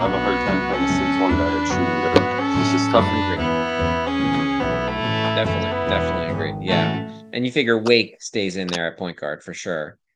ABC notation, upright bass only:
X:1
M:4/4
L:1/8
Q:"Swing" 1/4=144
K:A
V:1 name="Upright bass" clef=bass
B,,,2 C,,2 D,, z E,,2 | F,,2 G,,2 A,,2 F,,2 | E,,2 E,,2 C,,2 B,,,2 | A,,,2 F,,,2 E,,,2 G,,,2 |
A,,, z6 z |]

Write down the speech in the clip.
I have a hard time playing a six one guy at shooting guard. It's just tough. I agree. Mm-hmm. Definitely, definitely agree. Yeah. And you figure Wake stays in there at point guard for sure.